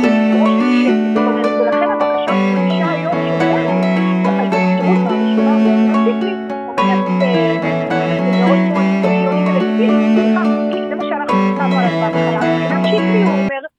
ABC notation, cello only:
X:1
M:4/4
L:1/8
Q:1/4=106
K:Amix
V:1 name="Cello" clef=bass
A,2 B, A,2 z3 | G, F, E, E,2 F,2 G, | F, F, A,4- A, z | G, F, E, E, E, F,2 G, |
F, F, A,4- A, z | G, F, E, E, E, F, F, G, |]